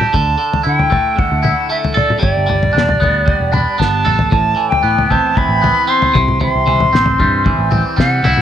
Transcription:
0.00 0.13 E3 medium
0.00 0.13 G3 medium
0.00 0.13 E4 medium
0.00 0.13 G4 medium
0.00 0.62 A5 medium
0.00 mid tom medium
0.13 0.35 D2 medium
0.13 0.37 D3 medium
0.13 kick loud
0.13 floor tom medium
0.38 1.15 D3 medium
0.53 floor tom medium
0.63 0.88 D3 medium
0.63 1.42 E4 medium
0.63 1.20 G5 medium
0.79 floor tom medium
0.90 1.69 A3 medium
0.90 kick medium
0.90 floor tom medium
1.16 2.19 D3 medium
1.16 1.70 F#5 medium
1.16 kick loud
1.16 floor tom medium
1.32 1.53 D2 medium
1.43 2.22 E4 medium
1.43 floor tom medium
1.43 mid tom medium
1.70 2.50 A3 medium
1.70 1.77 E5 medium
1.84 floor tom medium
1.94 2.22 A4 medium
1.94 2.20 D5 medium
1.94 floor tom medium
1.94 mid tom medium
2.10 mid tom medium
2.19 2.33 G1 medium
2.19 2.46 G3 medium
2.19 3.54 D5 loud
2.19 kick loud
2.23 floor tom medium
2.37 2.47 G1 medium
2.47 2.70 G1 medium
2.47 3.25 G3 medium
2.47 floor tom medium
2.63 floor tom medium
2.73 2.96 E1 medium
2.73 3.51 D4 medium
2.78 snare medium
2.89 floor tom medium
3.00 3.33 D2 medium
3.00 3.77 B3 medium
3.00 kick medium
3.00 floor tom medium
3.26 4.32 G3 medium
3.26 kick loud
3.26 floor tom medium
3.40 3.51 E1 medium
3.52 3.65 E1 medium
3.52 4.32 D4 medium
3.52 3.80 B5 medium
3.52 floor tom medium
3.52 mid tom medium
3.78 4.03 G1 medium
3.78 4.32 B3 medium
3.78 4.31 A5 medium
3.78 kick medium
3.78 snare soft
4.05 4.30 A1 medium
4.05 4.32 A4 medium
4.05 mid tom medium
4.19 floor tom medium
4.31 4.53 A1 medium
4.31 5.63 A2 medium
4.31 4.68 A5 loud
4.31 kick loud
4.31 floor tom medium
4.56 5.35 E3 medium
4.69 5.12 G5 medium
4.69 floor tom medium
4.83 5.05 A2 medium
4.83 5.61 B3 medium
4.98 floor tom medium
5.10 5.86 C4 medium
5.10 5.39 A5 medium
5.10 kick medium
5.10 floor tom medium
5.35 6.66 E3 medium
5.35 5.91 B5 loud
5.35 kick loud
5.35 floor tom medium
5.49 5.70 A1 medium
5.62 6.15 B3 medium
5.62 floor tom medium
5.62 mid tom medium
5.87 6.15 C4 medium
5.87 6.42 C6 loud
6.02 floor tom medium
6.14 6.47 C2 medium
6.14 6.39 C3 medium
6.14 kick loud
6.14 floor tom medium
6.14 mid tom medium
6.28 mid tom medium
6.40 7.72 C3 medium
6.40 7.68 C6 medium
6.40 floor tom medium
6.55 6.66 C2 medium
6.66 6.88 C2 medium
6.66 7.45 E3 medium
6.66 floor tom medium
6.80 floor tom medium
6.93 7.15 A1 medium
6.93 7.70 C4 medium
6.93 snare medium
7.06 floor tom medium
7.19 7.51 G2 medium
7.19 7.95 G3 medium
7.19 kick medium
7.19 floor tom medium
7.45 8.41 E3 medium
7.45 kick loud
7.45 floor tom medium
7.59 7.69 A1 medium
7.71 7.83 A1 medium
7.71 8.41 C4 medium
7.71 floor tom medium
7.71 mid tom medium
7.96 8.20 C3 medium
7.96 8.41 G3 medium
7.96 8.41 F#5 medium
7.96 kick medium
7.96 snare medium
8.23 8.34 C2 medium
8.23 8.41 E4 medium
8.23 floor tom medium
8.23 mid tom medium
8.37 mid tom medium

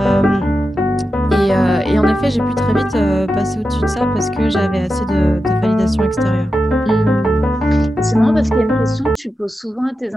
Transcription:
0.05 0.37 G1 medium
0.05 0.16 B3 medium
0.24 0.34 G4 medium
0.41 0.73 D2 medium
0.41 0.62 D4 medium
0.77 1.08 G1 medium
0.77 0.98 F#4 medium
1.13 1.45 D2 medium
1.13 1.24 B3 medium
1.31 1.42 G4 medium
1.49 1.80 G1 medium
1.49 1.60 B3 medium
1.67 1.78 F#4 medium
1.85 2.17 D2 medium
1.85 1.96 D4 medium
2.03 2.24 G4 medium
2.21 2.37 G1 medium
2.39 2.50 B3 medium
2.57 2.88 G1 medium
2.57 2.67 B3 medium
2.75 2.85 G4 medium
2.93 3.24 D2 medium
2.93 3.14 D4 medium
3.28 3.60 G1 medium
3.28 3.49 F#4 medium
3.65 3.96 D2 medium
3.65 3.75 B3 medium
3.82 3.93 G4 medium
4.01 4.32 G1 medium
4.01 4.11 B3 medium
4.18 4.29 F#4 medium
4.36 4.52 D2 medium
4.36 4.47 D4 medium
4.54 4.71 F#2 medium
4.54 4.76 G4 medium
4.73 4.89 E2 medium
4.90 5.07 D2 medium
4.90 5.01 B3 medium
5.09 5.40 D2 medium
5.09 5.30 D4 medium
5.44 5.76 A1 medium
5.44 5.55 F#4 medium
5.63 5.84 A3 medium
5.81 6.12 D2 medium
5.99 6.09 A4 medium
6.16 6.48 A1 medium
6.16 6.38 C4 medium
6.52 6.84 D2 medium
6.52 6.63 A4 medium
6.71 6.81 C4 medium
6.89 7.20 A1 medium
6.89 6.99 A4 medium
7.06 7.17 C4 medium
7.25 7.56 D2 medium
7.25 7.35 A4 medium
7.43 7.53 B3 medium
7.61 7.93 D2 medium
7.61 7.82 D4 medium
7.97 8.28 A1 medium
7.97 8.07 F#4 medium
8.15 8.36 A3 medium
8.33 8.64 D2 medium
8.51 8.62 A4 medium
8.69 9.00 A1 medium
8.69 8.90 C4 medium
9.05 9.15 D2 medium
9.05 9.15 A4 medium

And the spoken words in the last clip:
Euh, et, euh, et en effet, j'ai pu très vite euh, passer au-dessus de ça parce que j'avais assez de, de validation extérieure. Hmm. Et c'est marrant parce qu'il y a une question que tu poses souvent à tes